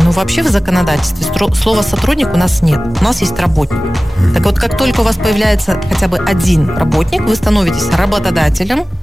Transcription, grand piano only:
Already playing: A#3 C#4 F4 G#4
0.73 G#3 D#4 F4 G4
1.22 G#3 D#4 F4 G4
1.72 G#3 D#4 F4 G4
2.22 G#3 D#4 F4 G4
2.71 A#3 C#4 F4 G#4
3.21 A#3 C#4 F4 G#4
3.70 A#3 C#4 F4 G#4
3.83 A#3 C#4 F4 G#4
4.70 G#3 D#4 F4 G4
5.19 G#3 D#4 F4 G4
5.69 G#3 D#4 F4 G4
6.18 A#3 C#4 F4 G#4
6.68 A#3 C#4 F4 G#4
7.17 A#3 C#4 F4 G#4
7.67 A#3 C#4 F4 G#4
7.80 A#3 C#4 F4 G#4

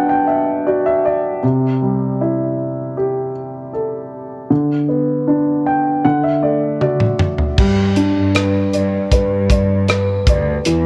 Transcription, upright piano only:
Already playing: B2 F#3 B3 D4 F#5 G5 A5
0.09 G5
0.27 E5
0.66 F#4 D5
0.86 E5
1.05 D5
1.43 C3
1.82 G3
2.21 E4
2.97 G4
3.74 A4
4.50 D3
4.89 B3
5.28 D4
5.66 G5
6.05 D3 F#5
6.24 E5
6.43 A3 D5
6.81 F#4 D5
7.58 G3
7.96 D4
8.35 B4
8.74 D5
9.13 B4
9.51 D5
9.89 B4
10.29 D5
10.66 E3

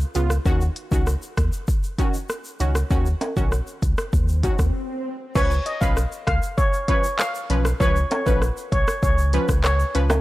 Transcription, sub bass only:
0.15 C#2
0.45 D#2
0.92 C#2
1.37 D#2
2.60 C#2
2.91 D#2
3.37 B1
3.82 C#2
4.13 D#2
4.59 D#2
5.36 C#2
5.82 B1
6.27 C#2
7.50 B1
7.80 C#2
8.27 A#1
8.72 B1
9.03 C#2
9.49 C#2
9.95 C#2

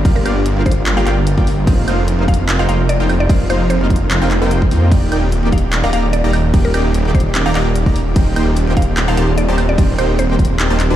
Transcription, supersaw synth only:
0.05 A#3 F4 G4 D5 F5
0.25 A#3 F4 G4 D5 F5
0.57 A#3 F4 G4 D5 F5
0.97 A#3 F4 G4 D5 G5
1.06 A#3 F4 G4 D5 G5
1.38 A#3 F4 G4 D5 G5
1.67 A#3 D#4 F4 C5 F5
1.88 A#3 D#4 F4 C5 F5
2.19 A#3 D#4 F4 C5 F5
2.59 A#3 D#4 F4 C5 G5
2.69 A#3 D#4 F4 C5 G5
3.00 A#3 D#4 F4 C5 G5
3.30 A#3 D#4 F4 C5 F5
3.50 A#3 D#4 F4 C5 F5
3.81 A#3 D#4 F4 C5 F5
4.22 A#3 D#4 F4 C5 G5
4.42 A#3 D#4 F4 C5 G5
4.71 A#3 D#4 F4 C5 G5
4.92 D#4 G4 D5 G5
5.12 A#3 D#4 G4 D5 G5
5.43 A#3 D#4 G4 D5 G5
5.84 A#3 D#4 G4 D5 A#5
5.93 A#3 D#4 G4 D5 A#5
6.24 A#3 D#4 G4 D5 A#5
6.54 A#3 D#4 G4 D5 G5
6.74 A#3 D#4 G4 D5 G5
7.05 A#3 D#4 G4 D5 G5
7.46 A#3 D#4 G4 D5 A#5
7.55 A#3 D#4 G4 D5 A#5
7.86 A#3 D#4 G4 D5 A#5
8.16 A#3 D#4 G4 C5 G5
8.36 A#3 D#4 G4 C5 G5
8.67 A#3 D#4 G4 C5 G5
9.08 A#3 D#4 G4 C5 A5
9.17 A#3 D#4 G4 C5 A5
9.48 A#3 D#4 G4 C5 A5
9.78 A#3 D#4 G4 C5 G5
9.98 A#3 D#4 G4 C5 G5
10.30 A#3 D#4 G4 C5 G5
10.70 A#3 D#4 G4 C5 A5
10.90 A#3 D#4 G4 C5 A5

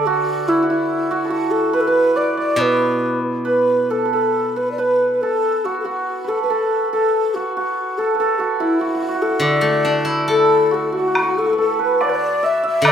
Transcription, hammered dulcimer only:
Already playing: A4 B4 D5 E5
0.07 F#4
0.48 E4
0.62 F#4
0.70 E4
1.11 F#4
1.24 A4
1.30 F#4
1.73 B4
1.87 B4
2.16 D5
2.37 D5
2.59 B4
3.45 B4
3.90 A4
4.05 B4
4.13 A4
4.56 B4
4.78 B4
5.23 A4
5.65 F#4
5.85 F#4
6.24 B4
6.28 A4
6.44 B4
6.50 A4
6.93 A4
7.36 F#4
7.57 F#4
7.99 A4
8.15 B4
8.20 A4
8.40 F#4
8.60 E4
8.81 F#4
8.87 F#4
8.95 F#4
9.02 F#4
9.09 F#4
9.14 F#4
9.23 F#4
9.30 F#4
9.42 D5
10.28 A4
10.71 F#4
10.92 F#4
10.99 F#4
11.08 F#4
11.14 F#4
11.22 F#4
11.31 F#4
11.38 F#4
11.45 F#4
11.53 B4
11.58 A4
11.79 B4
12.01 D5
12.43 E5
12.63 E5
12.84 D5

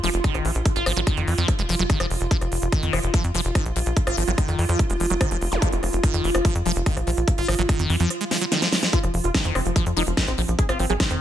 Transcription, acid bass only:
0.03 F3
0.24 D#3
0.45 F3
0.76 F4
0.86 F3
0.97 F#3
1.07 D#3
1.28 F3
1.38 F3
1.59 G#3
1.69 F3
1.79 F#3
1.90 D#3
2.00 F3
2.31 F3
2.72 D#3
2.93 F3
3.14 F3
3.34 F3
3.55 D#3
3.76 F3
4.07 F4
4.17 F3
4.28 F#3
4.38 D#3
4.59 F3
4.69 F3
4.90 G#3
5.00 F3
5.10 F#3
5.21 D#3
5.31 F3
5.62 F3
6.04 D#3
6.24 F3
6.45 F3
6.66 F3
6.86 D#3
7.07 F3
7.38 F4
7.48 F3
7.59 F#3
7.69 D#3
7.90 F3
8.00 F3
8.21 G#3
8.31 F3
8.41 F#3
8.52 D#3
8.62 F3
8.93 F3
9.34 D#3
9.55 F3
9.76 F3
9.97 F3
10.17 D#3
10.38 F3
10.69 F4
10.79 F3
10.90 F#3
11.00 D#3

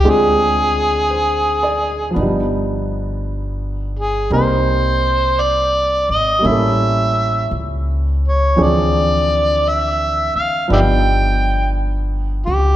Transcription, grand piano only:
0.04 G#3 C4 D4 F4 G#4
1.10 C5
1.63 D5
2.11 F3 B3
2.16 D4 D#4
2.22 G3
4.31 G3 A#3 C4 D#4 A#4
6.39 G3 A#3
6.44 C#4 E4
6.50 A4
8.56 E3 F3 C4 D4 G#4
10.68 F3 B3 D4 D#4
10.72 G4

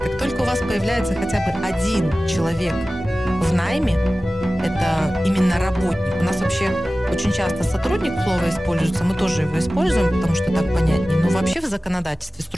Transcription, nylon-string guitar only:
0.21 G3 B3 E4 G4
0.61 G3 B3 E4 G4
0.97 G3 B3 E4 G4
1.14 G3 B3 E4 G4
1.53 G3 B3 E4 G4
1.92 G3 B3 E4 G4
2.32 G3 B3 E4 G4
2.71 G3 B3 E4 G4
2.87 G3 B3 E4 G4
3.24 F#3 B3 D4 F#4
3.63 F#3 B3 D4 F#4
4.02 F#3 B3 D4 F#4
4.40 F#3 B3 D4 F#4
4.57 F#3 B3 D4 F#4
4.97 F#3 B3 D4 F#4
5.35 F#3 B3 D4 F#4
5.75 F#3 B3 D4 F#4
6.12 F#3 B3 D4 F#4
6.29 F#3 B3 D4 F#4
6.67 G3 B3 E4 G4
7.06 G3 B3 E4 G4
7.46 G3 B3 E4 G4
7.84 G3 B3 E4 G4
7.99 G3 B3 E4 G4
8.38 F#3 B3 D4 F#4
8.78 F#3 B3 D4 F#4
9.17 F#3 B3 D4 F#4
9.54 F#3 B3 D4 F#4
9.70 F#3 B3 D4 F#4
10.09 F#3 B3 D4 F#4 B4
10.47 F#3 B3 D4 F#4 B4
10.86 F#3 B3 D4 F#4 B4
11.23 F#3 B3 D4 F#4 B4
11.39 F#3 B3 D4 F#4 B4

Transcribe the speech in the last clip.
Как только у вас появляется хотя бы один человек в найме, это именно работник. У нас вообще очень часто сотрудник слово используется, мы тоже его используем, потому что так понятнее. Но вообще в законодательстве